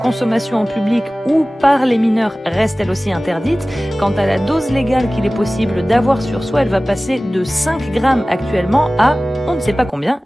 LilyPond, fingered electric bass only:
\new Staff \with { instrumentName = "Fingered electric bass" } { \clef bass \time 4/4 \key g \major \tempo 4 = 97 r1 | g,,8 g,,8. r16 g,,8 d,8 g,,4 b,,8 | b,,8 r16 b,,16 fis,,8 a,,4 b,,4 r8 | d,8 d,8. r16 d,8 a,,8 d,4 c,8 | }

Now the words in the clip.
consommation en public ou par les mineurs reste elle aussi interdite. Quant à la dose légale qu'il est possible d'avoir sur soi, elle va passer de 5 grammes actuellement à on ne sait pas combien.